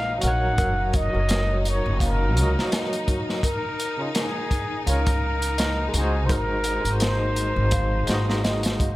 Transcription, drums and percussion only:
0.21 closed hi-hat medium
0.58 kick loud
0.58 closed hi-hat medium
0.93 kick loud
0.93 closed hi-hat medium
1.29 snare loud
1.29 closed hi-hat loud
1.65 closed hi-hat medium
2.00 kick loud
2.00 closed hi-hat medium
2.37 closed hi-hat medium
2.59 snare medium
2.72 snare loud
2.72 closed hi-hat medium
2.93 closed hi-hat soft
3.08 kick loud
3.08 closed hi-hat medium
3.29 snare soft
3.43 kick loud
3.43 closed hi-hat medium
3.80 closed hi-hat medium
4.15 snare loud
4.15 closed hi-hat medium
4.51 kick medium
4.51 closed hi-hat medium
4.87 closed hi-hat medium
5.07 kick loud
5.07 closed hi-hat medium
5.42 closed hi-hat medium
5.58 snare loud
5.58 closed hi-hat medium
5.94 closed hi-hat medium
6.29 kick loud
6.29 closed hi-hat medium
6.64 closed hi-hat medium
6.85 closed hi-hat soft
7.00 snare loud
7.00 closed hi-hat medium
7.36 closed hi-hat medium
7.71 kick loud
7.71 closed hi-hat loud
8.07 snare loud
8.07 closed hi-hat medium
8.30 snare medium
8.44 snare loud
8.44 closed hi-hat medium
8.63 snare loud
8.63 closed hi-hat medium
8.80 kick loud
8.80 closed hi-hat medium

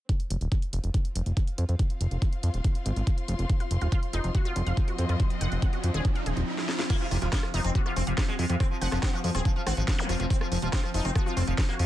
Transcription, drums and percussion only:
0.09 kick loud
0.09 closed hi-hat medium
0.20 closed hi-hat soft
0.30 closed hi-hat loud
0.41 closed hi-hat soft
0.52 kick loud
0.52 closed hi-hat medium
0.62 closed hi-hat soft
0.73 closed hi-hat medium
0.84 closed hi-hat soft
0.94 kick loud
0.94 closed hi-hat medium
1.05 closed hi-hat soft
1.16 closed hi-hat loud
1.26 closed hi-hat soft
1.37 kick loud
1.37 closed hi-hat medium
1.47 closed hi-hat soft
1.58 closed hi-hat medium
1.69 closed hi-hat soft
1.79 kick loud
1.79 closed hi-hat medium
1.90 closed hi-hat soft
2.01 closed hi-hat medium
2.11 closed hi-hat soft
2.22 kick loud
2.22 closed hi-hat medium
2.33 closed hi-hat soft
2.43 closed hi-hat loud
2.54 closed hi-hat soft
2.64 kick loud
2.64 closed hi-hat medium
2.75 closed hi-hat soft
2.86 closed hi-hat medium
2.96 closed hi-hat soft
3.07 kick loud
3.07 closed hi-hat medium
3.18 closed hi-hat soft
3.28 closed hi-hat medium
3.39 closed hi-hat soft
3.50 kick loud
3.50 closed hi-hat medium
3.60 closed hi-hat soft
3.71 closed hi-hat medium
3.81 closed hi-hat soft
3.92 kick loud
3.92 closed hi-hat medium
4.03 closed hi-hat soft
4.13 closed hi-hat medium
4.24 closed hi-hat soft
4.35 kick loud
4.35 closed hi-hat medium
4.45 closed hi-hat soft
4.56 closed hi-hat medium
4.67 closed hi-hat soft
4.77 kick loud
4.77 closed hi-hat medium
4.88 closed hi-hat soft
4.98 closed hi-hat medium
5.09 closed hi-hat soft
5.20 kick loud
5.20 closed hi-hat medium
5.30 closed hi-hat soft
5.41 closed hi-hat medium
5.52 closed hi-hat soft
5.62 kick loud
5.62 closed hi-hat medium
5.73 closed hi-hat soft
5.84 closed hi-hat medium
5.94 closed hi-hat soft
6.05 kick loud
6.05 closed hi-hat medium
6.15 closed hi-hat soft
6.26 closed hi-hat medium
6.37 closed hi-hat soft
6.58 snare medium
6.69 snare medium
6.79 snare medium
6.90 kick loud
6.90 closed hi-hat medium
6.90 crash loud
7.11 cross-stick soft
7.11 open hi-hat loud
7.22 closed hi-hat medium
7.33 kick loud
7.33 snare loud
7.33 closed hi-hat medium
7.43 cross-stick medium
7.54 open hi-hat medium
7.64 closed hi-hat medium
7.75 kick loud
7.75 closed hi-hat medium
7.86 cross-stick soft
7.96 open hi-hat loud
8.07 closed hi-hat medium
8.18 kick loud
8.18 cross-stick medium
8.18 snare loud
8.18 closed hi-hat medium
8.39 open hi-hat medium
8.50 closed hi-hat medium
8.60 kick loud
8.60 cross-stick soft
8.60 closed hi-hat medium
8.81 open hi-hat loud
8.92 cross-stick medium
8.92 snare soft
8.92 closed hi-hat medium
9.03 kick loud
9.03 snare loud
9.03 closed hi-hat medium
9.24 open hi-hat medium
9.35 cross-stick soft
9.35 closed hi-hat medium
9.45 kick loud
9.45 closed hi-hat medium
9.67 cross-stick medium
9.67 open hi-hat loud
9.77 closed hi-hat medium
9.88 kick loud
9.88 snare loud
9.88 closed hi-hat medium
10.09 cross-stick soft
10.09 open hi-hat medium
10.20 closed hi-hat medium
10.30 kick loud
10.30 closed hi-hat medium
10.41 cross-stick medium
10.52 open hi-hat loud
10.62 closed hi-hat medium
10.73 kick loud
10.73 snare loud
10.73 closed hi-hat medium
10.84 cross-stick soft
10.94 open hi-hat loud
11.05 closed hi-hat medium
11.15 kick loud
11.15 cross-stick medium
11.15 closed hi-hat medium
11.37 open hi-hat loud
11.47 closed hi-hat medium
11.58 kick loud
11.58 cross-stick soft
11.58 snare loud
11.58 closed hi-hat medium
11.79 open hi-hat medium

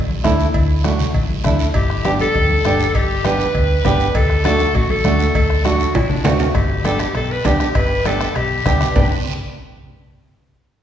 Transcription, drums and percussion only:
0.10 high conga medium
0.24 bombo low medium
0.24 bombo rim medium
0.24 high conga medium
0.24 low timbale medium
0.24 short guiro medium
0.40 short guiro medium
0.54 bombo low medium
0.54 cowbell medium
0.54 high conga soft
0.54 long guiro medium
0.84 bombo rim medium
0.84 high conga medium
0.84 short guiro medium
0.99 low conga medium
0.99 short guiro medium
1.14 bombo low medium
1.14 cowbell medium
1.14 high conga soft
1.14 long guiro medium
1.30 high conga medium
1.44 bombo low medium
1.44 bombo rim medium
1.44 high conga medium
1.44 low conga medium
1.44 short guiro medium
1.59 short guiro medium
1.74 bombo low medium
1.74 cowbell loud
1.74 high conga soft
1.74 long guiro medium
1.90 bombo rim medium
2.05 bombo rim medium
2.05 high conga loud
2.05 short guiro medium
2.20 high conga medium
2.20 short guiro medium
2.35 bombo low medium
2.35 cowbell medium
2.35 high conga soft
2.35 long guiro medium
2.50 high conga medium
2.65 bombo rim medium
2.65 high conga medium
2.65 short guiro medium
2.80 short guiro medium
2.95 bombo low medium
2.95 cowbell medium
2.95 high conga soft
2.95 long guiro medium
3.25 bombo rim medium
3.25 high conga medium
3.25 short guiro medium
3.40 short guiro medium
3.55 bombo low medium
3.55 cowbell medium
3.55 high conga soft
3.55 long guiro medium
3.85 bombo low medium
3.85 bombo rim medium
3.85 high conga medium
3.85 low conga loud
3.85 low timbale medium
3.85 short guiro medium
4.00 short guiro medium
4.15 bombo low medium
4.15 cowbell loud
4.15 high conga soft
4.15 long guiro medium
4.30 bombo rim medium
4.44 bombo rim medium
4.44 high conga medium
4.44 short guiro medium
4.59 short guiro medium
4.74 bombo low medium
4.74 cowbell medium
4.74 high conga soft
4.74 long guiro medium
4.90 high conga medium
5.04 bombo rim medium
5.04 high conga medium
5.04 short guiro medium
5.19 short guiro medium
5.35 bombo low medium
5.35 cowbell loud
5.35 high conga soft
5.35 long guiro medium
5.50 bombo rim medium
5.65 bombo rim medium
5.65 high conga medium
5.65 short guiro medium
5.80 short guiro medium
5.94 bombo low medium
5.94 cowbell medium
5.94 low conga medium
5.94 high timbale loud
5.94 long guiro medium
6.10 low conga loud
6.25 bombo rim medium
6.25 low conga loud
6.25 low timbale loud
6.25 short guiro medium
6.39 low conga medium
6.39 low timbale medium
6.39 short guiro medium
6.54 bombo low medium
6.54 bombo rim medium
6.54 cowbell loud
6.54 high conga soft
6.54 long guiro medium
6.85 bombo rim medium
6.85 cowbell medium
6.85 high conga medium
6.85 short guiro medium
6.99 bombo rim medium
6.99 short guiro medium
7.15 bombo rim medium
7.15 cowbell medium
7.15 high conga soft
7.15 long guiro medium
7.45 bombo low medium
7.45 bombo rim medium
7.45 cowbell medium
7.45 high conga loud
7.45 low timbale medium
7.45 short guiro medium
7.60 bombo rim medium
7.60 short guiro medium
7.75 bombo low medium
7.75 bombo rim medium
7.75 cowbell loud
7.75 high conga soft
7.75 long guiro medium
8.05 bombo rim medium
8.05 cowbell medium
8.05 high conga medium
8.05 short guiro medium
8.21 bombo rim medium
8.21 short guiro medium
8.36 bombo rim medium
8.36 cowbell medium
8.36 high conga soft
8.36 long guiro medium
8.66 bombo low medium
8.66 bombo rim medium
8.66 cowbell medium
8.66 high conga medium
8.66 low conga medium
8.66 short guiro medium
8.81 bombo rim medium
8.81 low conga medium
8.81 short guiro medium
8.96 bombo low loud
8.96 low conga loud
8.96 low timbale medium
8.96 long guiro loud

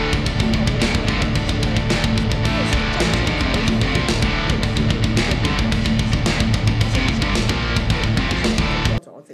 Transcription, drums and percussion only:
0.13 kick loud
0.26 kick medium
0.26 crash medium
0.40 kick medium
0.54 kick medium
0.67 kick medium
0.82 snare loud
0.82 crash medium
0.95 kick medium
1.08 kick medium
1.22 kick medium
1.35 kick medium
1.35 crash medium
1.49 kick medium
1.63 kick medium
1.77 kick medium
1.90 snare loud
1.90 crash medium
2.04 kick loud
2.18 kick medium
2.32 kick medium
2.45 kick loud
2.45 crash medium
2.73 kick loud
3.00 snare loud
3.00 crash medium
3.14 kick loud
3.27 kick medium
3.41 kick medium
3.54 kick medium
3.54 crash medium
3.68 kick medium
3.81 kick medium
3.95 kick medium
4.08 snare loud
4.08 crash medium
4.22 kick loud
4.50 kick loud
4.63 kick medium
4.63 crash medium
4.77 kick medium
4.90 kick medium
5.04 kick medium
5.17 snare loud
5.17 crash medium
5.31 kick medium
5.45 kick medium
5.59 kick loud
5.72 kick loud
5.72 crash medium
5.86 kick loud
5.99 kick medium
6.13 kick medium
6.26 snare loud
6.26 crash medium
6.40 kick loud
6.54 kick medium
6.67 kick medium
6.81 kick medium
6.81 crash medium
6.95 kick loud
7.08 kick medium
7.22 kick loud
7.35 snare loud
7.35 crash medium
7.49 kick loud
7.76 kick loud
7.90 kick loud
7.90 crash medium
8.04 kick medium
8.17 kick medium
8.31 kick medium
8.44 snare loud
8.44 crash medium
8.58 kick loud
8.85 kick loud

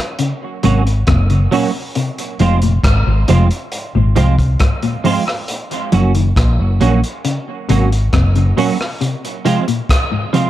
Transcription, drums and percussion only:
0.19 closed hi-hat medium
0.63 closed hi-hat medium
0.87 closed hi-hat medium
1.07 kick loud
1.07 cross-stick loud
1.07 closed hi-hat medium
1.30 closed hi-hat soft
1.52 open hi-hat medium
1.95 closed hi-hat medium
2.18 closed hi-hat medium
2.39 closed hi-hat medium
2.62 closed hi-hat medium
2.84 kick loud
2.84 cross-stick loud
2.84 closed hi-hat medium
3.28 closed hi-hat medium
3.51 closed hi-hat medium
3.72 closed hi-hat medium
4.16 closed hi-hat medium
4.39 kick medium
4.39 closed hi-hat medium
4.60 kick loud
4.60 cross-stick loud
4.60 closed hi-hat medium
4.82 closed hi-hat soft
5.05 open hi-hat medium
5.28 cross-stick medium
5.48 closed hi-hat medium
5.71 closed hi-hat medium
5.92 closed hi-hat medium
6.15 closed hi-hat medium
6.36 kick loud
6.36 cross-stick loud
6.36 closed hi-hat medium
6.81 closed hi-hat medium
7.04 closed hi-hat medium
7.25 closed hi-hat medium
7.69 closed hi-hat medium
7.92 closed hi-hat medium
8.13 kick loud
8.13 cross-stick loud
8.13 closed hi-hat medium
8.35 closed hi-hat soft
8.58 open hi-hat medium
8.81 cross-stick medium
9.01 closed hi-hat medium
9.25 closed hi-hat medium
9.46 closed hi-hat medium
9.68 closed hi-hat medium
9.89 kick loud
9.89 cross-stick loud
9.89 closed hi-hat medium
10.34 closed hi-hat medium

